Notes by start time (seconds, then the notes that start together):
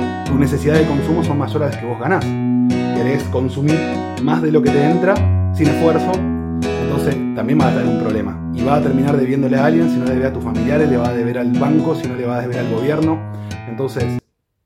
Already playing: F#2
0.02 D#4 F#4
0.26 E2
0.74 E3 G#3 B3 E4
1.24 G#2
1.72 A2
2.21 B2
2.70 F#3 B3 D#4 F#4
2.96 D#4 F#4
3.20 F#2
3.68 F#3 B3 D#4 F#4
3.92 D#4 F#4
4.17 B2
4.66 F#3 B3 D#4 F#4
4.91 D#4 F#4
5.16 F#2
5.64 F#3 B3 D#4 F#4
6.14 E2
6.62 E3 G#3 B3 E4
7.12 B2
7.60 E3 G#3 B3 E4
7.84 B3 E4
8.10 E2
8.58 E3 G#3 B3 E4
8.82 B3 E4
9.08 B2
9.57 E3 G#3 B3 E4
9.81 B3 E4
10.07 E2
10.55 E3 G#3 B3 E4
10.79 B3 E4
11.05 B2
11.54 E3 G#3 B3 E4
11.79 B3 E4
12.04 A2
12.52 E3 A3 C#4 E4
12.77 C#4 E4
13.02 G#2
13.51 A2
14.00 B2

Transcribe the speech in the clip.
tu necesidad de consumo son mayores a las que vos ganás. Querés consumir más de lo que te entra sin esfuerzo, entonces también vas a estar en un problema. Y vas a terminar debiéndole a alguien si no le debe a tus familiares, le va a deber al banco, si no le va a deber al gobierno. Entonces